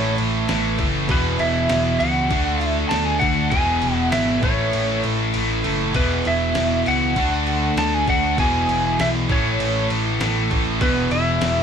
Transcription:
0.00 0.14 A1 medium
0.00 0.47 A2 loud
0.00 0.48 E3 medium
0.00 0.48 A3 medium
0.00 0.14 C#4 medium
0.00 0.14 C#5 medium
0.18 0.44 A1 medium
0.18 crash medium
0.48 0.75 A1 medium
0.48 1.07 A2 medium
0.48 1.08 E3 medium
0.48 1.08 A3 medium
0.48 snare loud
0.48 crash medium
0.78 1.05 F#1 medium
0.78 1.09 A2 medium
0.78 1.08 E3 medium
0.78 1.07 A3 medium
0.78 kick medium
0.78 crash medium
1.08 1.35 E1 loud
1.08 1.99 E2 medium
1.08 1.99 B2 loud
1.08 2.00 E3 loud
1.08 1.37 B3 medium
1.08 1.42 B4 loud
1.08 kick loud
1.08 crash medium
1.38 1.66 E1 loud
1.38 1.96 E4 medium
1.38 2.03 E5 medium
1.38 crash medium
1.69 1.96 E1 medium
1.69 snare loud
1.69 crash medium
1.99 2.31 C#2 loud
1.99 2.30 B2 medium
1.99 2.29 E3 medium
1.99 2.62 F#4 medium
1.99 2.67 F#5 loud
1.99 crash medium
2.03 2.31 E2 medium
2.31 2.82 D2 medium
2.31 3.20 D3 medium
2.31 3.21 A3 medium
2.31 3.21 D4 loud
2.31 kick medium
2.31 crash medium
2.61 2.87 E4 medium
2.61 crash medium
2.67 2.89 E5 loud
2.89 3.18 D2 medium
2.89 3.05 A4 medium
2.89 3.05 A5 loud
2.89 snare loud
2.89 crash medium
3.05 3.21 G#4 medium
3.05 3.19 G#5 loud
3.19 3.48 D2 loud
3.19 3.51 D4 medium
3.19 3.49 F#4 medium
3.19 3.50 F#5 medium
3.19 kick medium
3.19 crash medium
3.23 3.52 D3 medium
3.23 3.51 A3 medium
3.50 3.78 E1 medium
3.50 4.42 E2 medium
3.50 4.42 B2 loud
3.50 3.95 G#4 medium
3.50 3.94 G#5 loud
3.50 kick loud
3.50 crash medium
3.55 4.43 E3 loud
3.82 4.09 E1 loud
3.82 crash medium
3.94 4.08 F#4 medium
3.94 4.08 F#5 loud
4.11 4.39 G#1 medium
4.11 4.40 E4 medium
4.11 4.43 E5 medium
4.11 snare loud
4.11 crash medium
4.42 4.69 A1 medium
4.42 5.33 A2 medium
4.42 5.34 E3 loud
4.42 4.99 C#4 medium
4.42 5.00 C#5 medium
4.42 kick loud
4.42 crash medium
4.46 5.34 A3 loud
4.73 5.00 A1 medium
4.73 crash medium
5.04 5.30 A1 medium
5.04 crash medium
5.34 5.61 A1 medium
5.34 5.93 A2 medium
5.34 5.94 E3 medium
5.34 5.95 A3 medium
5.34 crash medium
5.63 5.91 F#1 medium
5.63 5.94 A2 medium
5.63 5.93 E3 medium
5.63 5.93 A3 medium
5.63 crash medium
5.94 6.21 E1 medium
5.94 6.84 E2 medium
5.94 6.85 B2 medium
5.94 6.84 E3 loud
5.94 6.24 B3 medium
5.94 6.27 B4 medium
5.94 kick loud
5.94 crash medium
6.25 6.52 E1 medium
6.25 6.83 E4 medium
6.25 6.89 E5 medium
6.25 crash medium
6.55 6.82 E1 medium
6.55 snare loud
6.55 crash medium
6.85 7.12 C#2 medium
6.85 7.16 E2 medium
6.85 7.15 B2 medium
6.85 7.15 E3 medium
6.85 7.74 F#4 medium
6.85 7.78 F#5 loud
6.85 crash medium
7.16 7.68 D2 medium
7.16 8.06 D3 medium
7.16 8.07 A3 medium
7.16 8.07 D4 loud
7.16 kick medium
7.16 crash medium
7.47 crash medium
7.76 8.03 D2 medium
7.76 7.94 A4 medium
7.76 7.94 A5 loud
7.76 snare loud
7.76 crash medium
7.94 8.08 G#4 medium
7.94 8.09 G#5 loud
8.08 8.34 D2 loud
8.08 8.38 D3 medium
8.08 8.37 A3 medium
8.08 8.37 D4 medium
8.08 8.36 F#4 medium
8.08 8.39 F#5 medium
8.08 kick medium
8.08 crash medium
8.38 8.64 E1 medium
8.38 9.28 E2 medium
8.38 9.29 B2 loud
8.38 9.29 E3 loud
8.38 8.96 G#4 medium
8.38 9.02 G#5 loud
8.38 kick loud
8.38 crash medium
8.69 8.95 E1 loud
8.69 crash medium
8.99 9.25 B1 loud
8.99 9.09 E4 medium
8.99 9.09 E5 medium
8.99 snare loud
8.99 crash medium
9.29 9.55 A1 loud
9.29 10.19 A2 medium
9.29 10.19 E3 loud
9.29 10.20 A3 loud
9.29 9.87 C#4 medium
9.29 9.88 C#5 medium
9.29 kick loud
9.29 crash medium
9.60 9.86 A1 medium
9.60 crash medium
9.90 10.17 A1 medium
9.90 crash medium
10.20 10.46 A1 medium
10.20 10.79 A2 medium
10.20 10.80 E3 medium
10.20 10.81 A3 medium
10.20 snare loud
10.20 crash medium
10.50 10.77 A1 loud
10.50 10.81 A2 medium
10.50 10.80 E3 medium
10.50 10.79 A3 medium
10.50 kick medium
10.50 crash medium
10.81 11.07 E1 loud
10.81 11.62 E2 medium
10.81 11.62 B2 medium
10.81 11.62 E3 loud
10.81 11.10 B3 medium
10.81 11.10 B4 medium
10.81 kick loud
10.81 crash medium
11.11 11.37 E1 medium
11.11 11.62 E4 medium
11.11 11.62 E5 medium
11.11 crash medium
11.41 11.62 E1 loud
11.41 snare loud
11.41 crash medium

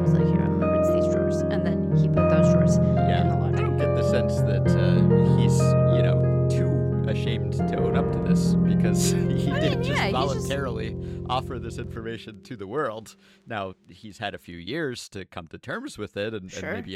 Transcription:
0.00 2.16 F2 soft
0.00 0.86 F4 soft
0.00 0.48 C5 medium
0.00 0.36 D5 medium
0.00 0.60 D#5 medium
0.00 2.11 F5 medium
0.04 1.90 D#3 soft
0.18 2.19 A#4 medium
0.33 1.64 G3 soft
0.61 1.38 C#4 soft
0.61 2.15 D#5 medium
0.88 3.24 F4 soft
1.13 2.19 G4 soft
1.39 2.19 C#4 soft
1.65 2.19 G3 soft
1.91 2.19 D#3 soft
2.16 4.64 F2 medium
2.16 5.58 D#5 medium
2.42 4.36 C3 soft
2.68 4.07 G#3 soft
2.96 3.78 C4 soft
2.96 6.87 F5 medium
3.25 5.90 F4 soft
3.53 6.22 G#4 soft
3.79 5.58 C4 soft
3.79 5.31 D5 medium
4.08 4.95 G#3 soft
4.37 5.25 C3 soft
4.65 7.63 F2 medium
4.65 8.56 C5 medium
4.96 6.91 G#3 soft
5.10 7.63 A#4 medium
5.27 7.24 C3 soft
5.59 6.55 C4 soft
5.59 7.64 D#5 medium
5.91 8.83 F4 soft
6.23 10.13 G#4 soft
6.56 8.63 C4 soft
6.92 8.44 G#3 soft
7.26 7.63 C3 soft
7.59 11.90 F1 soft
7.59 9.45 F5 soft
7.76 11.96 C2 soft
7.93 11.95 F2 soft
8.10 12.00 C3 soft
8.28 12.10 F3 soft
8.45 11.95 G#3 soft
8.65 11.96 C4 soft
8.84 11.95 F4 soft
9.05 11.96 G4 soft
9.24 11.95 C5 soft
9.46 11.95 F5 soft
9.70 11.96 G5 soft
9.93 11.96 C6 soft

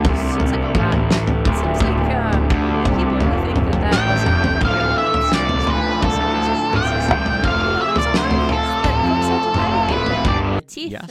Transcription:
0.00 4.59 F3 medium
0.00 4.59 A3 medium
0.00 4.59 D4 medium
0.00 4.59 G4 medium
0.00 4.59 A4 medium
0.00 low conga medium
0.05 0.71 C2 medium
0.05 0.74 C3 loud
0.05 kick loud
0.05 floor tom medium
0.40 floor tom medium
0.75 1.42 A1 medium
0.75 1.45 A2 medium
0.75 kick loud
0.75 mid tom medium
0.92 floor tom medium
1.11 snare medium
1.27 floor tom medium
1.45 1.78 D1 loud
1.45 1.80 D2 loud
1.45 kick loud
1.45 low conga medium
1.64 high conga medium
1.80 2.47 D1 medium
1.80 2.50 D2 loud
1.80 kick loud
1.80 floor tom medium
1.98 high conga medium
2.33 floor tom medium
2.50 2.84 D2 medium
2.50 2.86 D3 medium
2.50 kick loud
2.50 low conga medium
2.69 high conga medium
2.85 3.19 C2 medium
2.85 3.21 C3 loud
2.85 kick loud
2.85 floor tom medium
2.85 low conga medium
3.20 3.88 F1 medium
3.20 3.91 F2 loud
3.20 floor tom medium
3.20 high conga medium
3.56 floor tom medium
3.56 mid tom medium
3.56 low conga medium
3.73 floor tom medium
3.92 4.25 A1 medium
3.92 4.26 A2 loud
3.92 4.59 G5 medium
3.92 snare medium
4.09 high conga medium
4.26 4.60 F1 medium
4.26 4.61 F2 medium
4.26 mid tom medium
4.26 low conga medium
4.44 floor tom medium
4.44 high conga medium
4.60 4.93 D1 medium
4.60 5.65 D2 medium
4.60 5.66 A2 medium
4.60 5.66 D3 medium
4.60 10.21 F3 medium
4.60 10.21 A3 medium
4.60 7.40 D4 medium
4.60 7.40 F4 medium
4.60 10.21 A4 medium
4.60 kick loud
4.60 floor tom medium
4.64 5.68 A3 medium
4.64 5.67 F4 medium
4.64 4.97 F5 medium
4.98 5.33 E5 medium
5.14 floor tom medium
5.32 5.65 C2 medium
5.32 5.70 D5 medium
5.32 snare medium
5.49 floor tom medium
5.67 6.72 D2 medium
5.67 6.72 A2 medium
5.67 6.72 D3 medium
5.67 6.71 A3 medium
5.67 6.77 F4 medium
5.67 6.04 B4 medium
5.67 floor tom medium
6.02 6.19 C2 medium
6.02 6.76 A4 medium
6.02 kick loud
6.02 floor tom medium
6.21 6.52 D2 medium
6.73 7.11 D1 medium
6.73 7.42 D2 medium
6.73 7.42 A2 medium
6.73 7.43 D3 medium
6.73 7.43 A3 medium
6.73 7.46 F4 medium
6.73 7.41 G5 medium
6.73 mid tom medium
7.09 7.41 C2 medium
7.09 floor tom medium
7.26 floor tom medium
7.43 7.76 F1 medium
7.43 8.47 F2 medium
7.43 8.47 C3 medium
7.43 8.51 F3 loud
7.43 8.48 A3 medium
7.43 10.23 C4 medium
7.43 8.48 C4 medium
7.43 10.60 F4 medium
7.43 8.48 F4 medium
7.43 7.81 F5 medium
7.43 kick loud
7.43 floor tom medium
7.81 7.98 E5 medium
7.96 8.16 D5 medium
7.96 floor tom medium
8.14 8.46 D2 medium
8.14 8.48 C5 medium
8.14 snare medium
8.31 floor tom medium
8.49 9.52 F2 medium
8.49 9.54 C3 medium
8.49 9.54 F3 medium
8.49 9.54 A3 medium
8.49 9.53 C4 medium
8.49 9.53 F4 medium
8.49 9.92 A4 medium
8.49 floor tom medium
8.84 9.01 D1 medium
8.84 kick loud
8.84 floor tom medium
9.03 9.34 F2 medium
9.53 9.90 F1 loud
9.53 10.23 F2 medium
9.53 10.23 C3 medium
9.53 10.24 F3 medium
9.53 10.24 A3 medium
9.53 10.24 C4 medium
9.53 mid tom medium
9.58 10.25 F4 medium
9.89 10.22 D1 medium
9.89 10.28 B4 medium
9.89 floor tom medium
10.06 floor tom medium
10.24 10.57 G1 medium
10.24 10.60 G2 medium
10.24 10.60 D3 medium
10.24 10.60 G3 medium
10.24 10.60 B3 medium
10.24 10.60 D4 medium
10.24 10.60 D4 loud
10.24 10.60 G4 medium
10.24 10.60 G4 loud
10.24 10.37 D5 medium
10.24 kick loud
10.24 floor tom medium

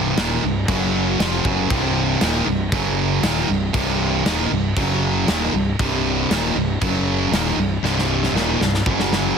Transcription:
0.00 0.14 C1 medium
0.00 0.17 C2 loud
0.00 0.17 G2 medium
0.00 0.17 C3 loud
0.17 0.41 D#1 medium
0.17 0.42 D#2 medium
0.17 0.42 A#2 loud
0.17 0.43 D#3 medium
0.17 snare loud
0.17 crash medium
0.43 0.67 C1 medium
0.43 0.64 C2 medium
0.43 0.64 G2 medium
0.68 1.16 F#1 loud
0.68 1.19 F#2 loud
0.68 1.19 C#3 loud
0.68 1.19 F#3 loud
0.68 kick loud
0.68 crash medium
1.19 1.43 F1 loud
1.19 1.44 F2 loud
1.19 1.44 C3 medium
1.19 1.45 F3 loud
1.19 snare loud
1.19 crash medium
1.45 1.69 F#1 medium
1.45 1.70 F#2 medium
1.45 1.70 C#3 medium
1.45 1.71 F#3 medium
1.45 kick loud
1.70 2.18 C1 medium
1.70 2.21 C2 loud
1.70 2.21 G2 loud
1.70 2.21 C3 loud
1.70 kick loud
1.70 crash medium
2.21 2.45 D#1 medium
2.21 2.45 D#2 medium
2.21 2.46 A#2 medium
2.21 2.47 D#3 medium
2.21 snare loud
2.21 crash medium
2.45 2.70 C1 medium
2.45 2.67 C2 medium
2.45 2.67 G2 medium
2.72 3.20 F#1 medium
2.72 3.23 F#2 loud
2.72 3.23 C#3 loud
2.72 3.23 F#3 loud
2.72 kick loud
2.72 crash medium
3.23 3.47 D#1 loud
3.23 3.48 D#2 medium
3.23 3.48 A#2 loud
3.23 3.49 D#3 loud
3.23 snare loud
3.23 crash medium
3.48 3.73 C1 medium
3.48 3.69 C2 medium
3.48 3.69 G2 medium
3.74 4.22 C1 medium
3.74 4.25 C2 loud
3.74 4.25 G2 loud
3.74 4.25 C3 loud
3.74 kick loud
3.74 crash medium
4.25 4.50 D#1 medium
4.25 4.50 D#2 loud
4.25 4.51 A#2 medium
4.25 4.51 D#3 loud
4.25 snare loud
4.25 crash medium
4.51 4.75 C1 medium
4.51 4.72 C2 medium
4.51 4.72 G2 medium
4.76 5.24 F#1 medium
4.76 5.27 F#2 loud
4.76 5.28 C#3 loud
4.76 5.28 F#3 loud
4.76 kick loud
4.76 crash medium
5.27 5.52 D#1 loud
5.27 5.53 D#2 loud
5.27 5.53 A#2 medium
5.27 5.53 D#3 loud
5.27 snare loud
5.27 crash medium
5.53 5.77 C1 medium
5.53 5.75 C2 medium
5.53 5.75 G2 medium
5.79 6.27 C1 medium
5.79 6.30 C2 loud
5.79 6.30 G2 loud
5.79 6.30 C3 loud
5.79 kick loud
5.79 crash medium
6.30 6.54 D#1 medium
6.30 6.56 D#2 medium
6.30 6.56 A#2 loud
6.30 6.56 D#3 loud
6.30 snare loud
6.30 crash medium
6.55 6.79 C1 medium
6.55 6.77 C2 medium
6.55 6.77 G2 medium
6.81 7.29 F#1 medium
6.81 7.32 F#2 loud
6.81 7.32 C#3 loud
6.81 7.32 F#3 loud
6.81 kick loud
6.81 crash medium
7.31 7.56 D#1 loud
7.31 7.57 D#2 medium
7.31 7.58 A#2 medium
7.31 7.58 D#3 loud
7.31 snare loud
7.31 crash medium
7.57 7.81 C1 medium
7.57 7.78 C2 medium
7.57 7.79 G2 medium
7.82 8.31 C1 medium
7.82 8.34 C2 loud
7.82 8.34 G2 loud
7.82 8.35 C3 loud
7.82 snare medium
7.98 snare medium
8.23 snare medium
8.33 8.58 D#1 medium
8.33 8.60 D#2 medium
8.33 8.60 A#2 loud
8.33 8.60 D#3 medium
8.33 snare medium
8.59 8.84 C1 medium
8.59 8.81 C2 medium
8.59 8.81 G2 medium
8.59 snare medium
8.74 snare medium
8.86 9.34 F#1 medium
8.86 9.37 F#2 medium
8.86 9.37 C#3 medium
8.86 9.37 F#3 loud
8.86 kick loud
8.99 snare medium
9.13 snare loud

